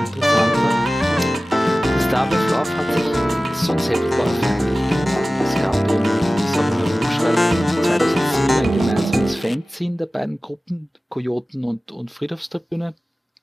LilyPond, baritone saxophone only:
\new Staff \with { instrumentName = "Baritone saxophone" } { \clef bass \time 4/4 \key f \major \tempo 4 = 185 r8 d4 bes,4 c8 d8 c8 | r8 a,4 f,4 g,8 a,4 | f,4 r8 e,2 r8 | r8 c8 bes,8 aes,8 a,8 c8 d8 c8~ |
c2 r8 a,8 bes,8 des8 | d8 f,8 a,8 d8 e8 f8 \tuplet 3/2 { e8 d8 e8 } | f8 e8 d8 des8 c8 r4. | r1 | }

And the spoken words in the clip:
interessanter. Das of Love hat sich, ist so ein Selbstläufer eigentlich geworden. Es gab eben, wie ich es auch in meinem Buch schreibe, 2007 ein gemeinsames Fanzine der beiden Gruppen, Kojoten und, und Friedhofstribüne